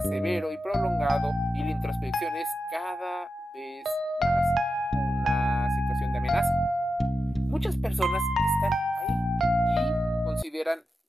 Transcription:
X:1
M:6/8
L:1/8
Q:3/8=58
K:Fm
V:1 name="Tine electric piano"
e2 f g3 | a4- a e | f a2 a3 | f2 z3 c' |
b g2 f e2 |]
V:2 name="Fingered electric bass" clef=bass
G,, z B,,, B,,,3 | z6 | F,,, z C,, C,,3 | F,,, z C,, C,,3 |
G,,, z B,,, B,,,3 |]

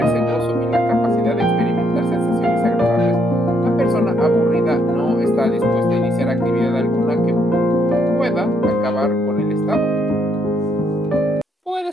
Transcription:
X:1
M:4/4
L:1/16
Q:1/4=85
K:Bbmix
V:1 name="Grand piano"
e4 f4 g6 f2 | d6 c2 B6 A2 | c4 B6 c2 d4 | c6 e8 d2 |]
V:2 name="Grand piano"
B,, B, F C F B, A, B, F, B, F C F B, A, B, | B,, F, F C F B, A, B, F, B, F C F B, A, B, | B,, F, F C F B, A, B, F, B, F C F B, A, B, | A,,2 A,2 E,2 C2 A,,2 A,2 E,2 C2 |]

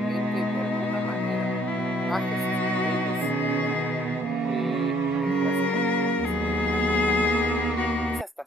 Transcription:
X:1
M:4/4
L:1/8
Q:1/4=59
K:B
V:1 name="Cello"
D3 E F2 G2 | z2 A2 G3 F |]
V:2 name="Cello"
B,4 D2 C B, | A, C C A, B,4 |]
V:3 name="Cello" clef=bass
G,2 F, F,3 D,2 | E,2 F,2 F,2 A,2 |]
V:4 name="Cello" clef=bass
B,,8 | C,4 D,,4 |]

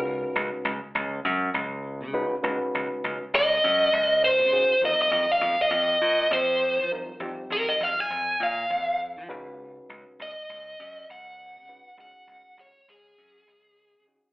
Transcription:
X:1
M:4/4
L:1/16
Q:"Swing 16ths" 1/4=101
K:Db
V:1 name="Lead electric guitar"
z16 | z6 e6 c4 | e e2 f2 e4- e c4 z2 | z2 B e f a3 f4 z4 |
z4 e6 g6 | g4 d2 A8 z2 |]
V:2 name="Reed electric piano"
[A,DEG_c]4 z8 z2 [A,DEGc]2 | [A,DEG_c]6 z8 [A,DEGA]2 | [=G,CEFB]6 z8 [G,CEFB]2 | [=G,CEF=G]6 z8 [A,DE_G_c]2- |
[A,DEG_c]4 z8 z2 [A,DEGc]2 | [A,DEGA]6 z8 [A,DEGA]2 |]
V:3 name="Slap bass" clef=bass
D,,2 D,, z D,, z D,,2 G,,2 D,,3 D,2 z | D,, z D,, z D,, z D,,2 G,,2 D,,3 D,2 z | F,, z F,, z F,, z F,,2 B,,2 F,,3 F,2 z | F,, z F,, z F,, z F,,2 B,,2 F,,3 F, D,,2- |
D,,2 D,, z D,, z D,,2 G,,2 D,,3 D,2 z | D,, z D,, z D,, z D,,2 G,,2 D,,3 D,2 z |]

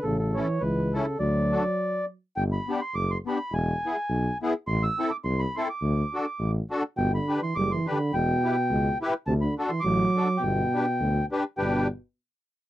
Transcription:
X:1
M:2/4
L:1/16
Q:"Swing" 1/4=104
K:D
V:1 name="Accordion"
A A c2 B2 A2 | d6 z2 | [K:G] g b2 c' d' c' b2 | ^g6 z2 |
c' e'2 d' c' b c' d'- | d'4- d' z3 | g b2 c' d' c' b2 | g6 z2 |
a b2 c' d'4 | g6 z2 | g2 z6 |]
V:2 name="Accordion"
z2 [CEA]2 z2 [CEA]2 | z2 [DFA]2 z4 | [K:G] z2 [B,DG]2 z2 [B,DG]2 | z2 [B,E^G]2 z2 [B,EG]2 |
z2 [CEA]2 z2 [CEA]2 | z2 [DFA]2 z2 [DFA]2 | z2 [DGB]2 z2 [DGB]2 | z2 [EGB]2 z2 [EGB]2 |
z2 [DFA]2 z2 [DFA]2 | z2 [DGB]2 z2 [DGB]2 | [DGB]2 z6 |]
V:3 name="Euphonium" clef=bass
C, C, E,2 E,2 C,2 | F,6 z2 | [K:G] z8 | z8 |
z8 | z8 | B,, D,2 E, G, E, D,2 | B,,6 z2 |
C, D,2 E, F,4 | B,,6 z2 | B,,2 z6 |]
V:4 name="Tuba" clef=bass
A,,,4 C,,4 | D,,4 z4 | [K:G] G,,,2 z2 F,,,2 z2 | E,,,2 z2 B,,,2 z2 |
A,,,2 z2 C,,2 z2 | D,,2 z2 A,,,2 z2 | G,,,2 z2 F,,,2 z2 | E,,,2 z2 ^C,,2 z2 |
D,,2 z2 A,,,2 z2 | G,,,2 z2 D,,2 z2 | G,,,2 z6 |]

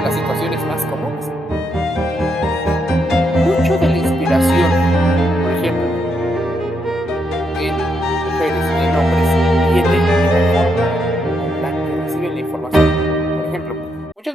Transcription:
X:1
M:3/4
L:1/8
Q:1/4=128
K:Eb
V:1 name="Violin"
a2 g2 z2 | e f g a b a | g f =e3 z | a b a g f e |
e2 d2 z2 | e f g a b a | g f =e3 z | c d e f g f |
f2 e2 z2 | e z4 z |]
V:2 name="Violin"
A2 G2 z2 | z2 c2 B2 | c4 G2 | A2 c2 =A2 |
B4- B z | G6 | =E2 G4 | A2 c2 B2 |
G4- G z | e z4 z |]
V:3 name="Viola"
E,2 E,2 D, z | G, G, G, G, G, G, | C C C C C C | C2 C D E2 |
F2 F G A B | G2 G2 G2 | B2 B4 | A2 =A2 B2 |
G2 G3 z | G z4 z |]
V:4 name="Cello" clef=bass
B,,4 B,, z | E,, E,, E,, E,, E,, E,, | =E,, E,, E,, E,, E,, E,, | F,,6 |
B,,4- B,, z | E,,6 | =E,,6 | F,,4 B,,2 |
E,4- E, z | E,, z4 z |]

